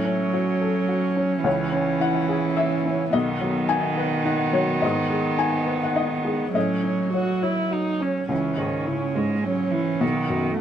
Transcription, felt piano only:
Already playing: A2 E5
0.05 C#4
0.33 F#4 C#5
0.61 A4
0.89 F#4
1.16 C#4
1.44 C#2 C#5
1.73 C#4
2.00 E4 F#5
2.29 G#4
2.57 E4 E5
2.86 C#4
3.13 B1 D#5
3.41 F#3
3.69 D#4 G#5
3.98 B4
4.25 D#4 F#5
4.53 F#3 C#5
4.82 G#2 D#5
5.10 G#3
5.37 D#4 G#5
5.66 B4
5.83 F#5
5.95 D#4 D#5
6.25 G#3
6.54 A2 D#5
6.83 C#4
7.13 F#4 C#5
7.42 C#5
7.71 F#4
8.00 C#4
8.29 C#2
8.58 G#2
8.86 E4
9.15 G#2
9.44 C#4
9.72 E4
10.00 B1
10.29 F#2
10.57 F#4

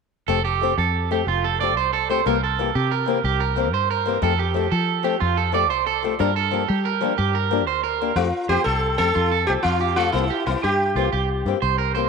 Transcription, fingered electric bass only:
0.28 F1
0.78 F2
1.27 F1
1.76 C2
2.26 C2
2.75 C3
3.24 C2
3.72 G2
4.22 F2
4.72 F3
5.21 F2
5.70 C2
6.20 G2
6.70 G3
7.19 G2
7.67 D2
8.16 F2
8.49 F2
8.66 C2
8.99 F2
9.16 F2
9.48 C2
9.65 F2
10.14 C2
10.47 C2
10.64 G2
10.95 C2
11.13 C2
11.45 G2
11.62 C2

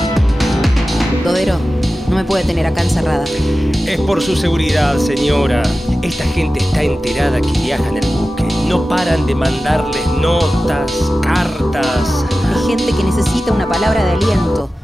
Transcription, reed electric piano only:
Already playing: A3 D4 E4 G4 B4
0.16 A3 C4 D4 G4 B4
1.11 A3 B3 D4 F#4 B4
3.01 A3 D4 E4 G4 B4
3.97 A3 C4 D4 G4 B4
4.92 A3 B3 D4 F#4 B4
6.82 A3 D4 E4 G4 B4
7.78 A3 C4 D4 G4 B4
8.73 A3 B3 D4 F#4 B4
10.63 A3 D4 E4 G4 B4
11.59 A3 C4 D4 G4 B4
12.54 A3 B3 D4 F#4 B4
14.44 A3 D4 E4 G4 B4

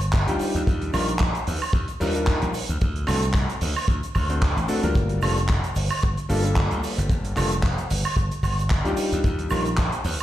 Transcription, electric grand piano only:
0.27 G3 D4 D#4 F4 G4
0.93 G3 D4 D#4 F4 A#4
2.00 G3 D4 D#4 F4 A#4
2.15 G3 D4 D#4 F4 A#4
3.07 A3 C4 D4 F#4 A4
4.29 A3 C4 D4 F#4 C5
4.68 A3 C4 D4 F#4 A4
4.83 G3 A#3 D4 F4 A#4
5.22 G3 A#3 D4 F4 A4
6.29 G3 A#3 D4 F4 A4
6.43 G3 A#3 D4 F4 A4
7.35 G3 A#3 D4 F4 A4
8.84 G3 D4 D#4 F4 G4
9.50 G3 D4 D#4 F4 A#4

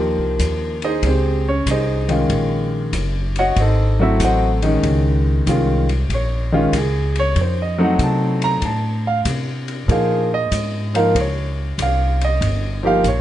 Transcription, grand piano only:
Already playing: F3 A#3 D#4 G4
0.84 D#4 G#4 C5 D#5
1.06 C4 G4 G#4 C5
1.49 C#4 C#5
1.71 D#4 G#4 C5 D#5
2.09 D#3 G#3 C#4 F4
3.39 F#4 C#5 D#5 F#5
3.60 D#4 A4 C5 D#5
3.99 F#3 A3 C4 E4 F#4 E5
4.24 F#4 C5 D#5 F#5
4.62 D#3 G#3 C#4 D#4
5.47 D#3 G#3 C#4 F4
6.14 C#5
6.52 D#3 G#3 C#4 F4
6.78 G#4
7.19 C#5
7.41 C5
7.62 D#5
7.78 F#3 A3 C4 D#4
7.84 F#5
8.03 A5
8.44 A#5
8.65 A5
9.07 F5
9.88 F3 A#3 D#4 G#4 F5
10.34 D#5
10.94 F3 A#3 D#4 A#4 F5
11.16 C5
11.20 C#5
11.82 F5
12.25 D#5
12.83 F3 A#3 D#4 G4 F5
13.08 C#5

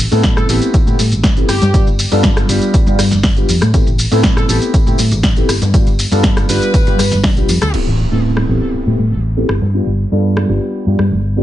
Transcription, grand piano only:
0.11 A3 B3 C4 E4 A4
0.49 A3 B3 C4 E4 G4
0.86 A3 B3 C4 E4 G4
1.36 A3 B3 C4 E4 G4
1.74 G3 B3 D4 F4 G4
2.11 G3 B3 D4 F4 A4
2.49 G3 B3 D4 F4 G4
2.86 G3 B3 D4 F4 G4
3.36 G3 B3 D4 F4 G4
3.73 A3 B3 C4 E4 G4
4.11 A3 B3 C4 E4 A4
4.48 A3 B3 C4 E4 G4
4.86 A3 B3 C4 E4 G4
5.36 A3 B3 C4 E4 G4
5.74 G3 B3 D4 F4 G4
6.11 G3 B3 D4 F4 A4
6.48 G3 B3 D4 F4 G4
6.86 G3 B3 D4 F4 G4
7.36 G3 B3 D4 F4 G4
7.74 A3 B3 C4 E4 G4
8.12 A3 B3 C4 E4 A4
8.49 A3 B3 C4 E4 G4
8.86 A3 B3 C4 E4 G4
9.36 A3 B3 C4 E4 G4
9.74 G3 B3 D4 F4 G4
10.11 G3 B3 D4 F4 A4
10.48 G3 B3 D4 F4 G4
10.86 G3 B3 D4 F4 G4
11.36 G3 B3 D4 F4 G4

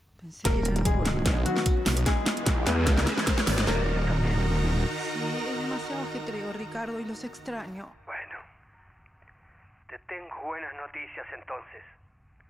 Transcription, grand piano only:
0.45 A#3 A#4
0.85 G#3 G#4
1.46 F#3 F#4
2.06 G#3 G#4
2.67 B3 B4
3.67 A#4

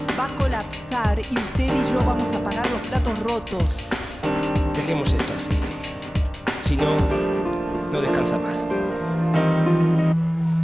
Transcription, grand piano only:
Already playing: D#3 G3 C4 D4
1.68 D#3 G3 C4 D4
1.98 G2 F3 A3 A#3 D4
4.23 D#3 G3 C4 D4
6.79 D#3 G3 C4 D4
7.10 F3 A3 A#3 D4
8.05 F3 A3 A#3 D4
8.70 C5
8.90 A#4
9.21 F4
9.33 D#3 G3 C4 D#4

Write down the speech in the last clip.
Va a colapsar y usted y yo vamos a pagar los platos rotos. Dejemos esto así. Si no, no descansa más.